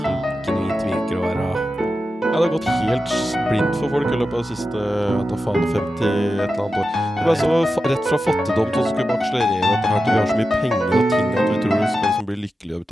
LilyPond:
<<
  \new Staff \with { instrumentName = "Grand piano" } { \time 3/4 \key e \major \tempo 4 = 134 e''8 dis''8 cis''8 e''8 cis''8. a'16~ | a'8 b'8 a'4 b'8 cis''8 | fis''8 e''8 dis''8 fis''16 dis''16 b'8. a'16 | b'2 r4 |
gis'8 cis''8 b'8. dis''16 e''8 fis''16 a''16 | gis''8 fis''8 e''8 dis''8 cis''16 a'16 b'8 | a'16 cis''16 dis''8 cis''16 e''16 dis''16 e''16 fis''8 gis''8 | a''16 fis''16 gis''16 e''16 fis''16 dis''16 e''8 dis''8 cis''16 b'16 |
a'8 dis''8 c''8. e''16 fis''16 a''16 gis''8 | }
  \new Staff \with { instrumentName = "Grand piano" } { \time 3/4 \key e \major cis,4 <a cis' e'>4 <a cis' e'>4 | cis,4 <fis a e'>4 <fis a e'>4 | b,,4 <fis b dis'>4 <cis, e a e'>4 | b,,4 <fis b e'>4 <b,, fis b dis'>4 |
e,4 <gis b e'>2 | gis,4 <b e'>2 | fis,4 <a cis' fis'>2 | a,4 <a cis' fis'>2 |
b,4 <a c' dis'>2 | }
>>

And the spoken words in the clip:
Som Mm. genuint virker å være Ja, det har gått helt blindt for folk i løpet av de siste tar faen, 50 et eller annet år. Det ble så fa rett fra fattigdom til å skulle akselerere dette her til vi har så mye penger og ting at vi tror vi skal liksom bli lykkelige ut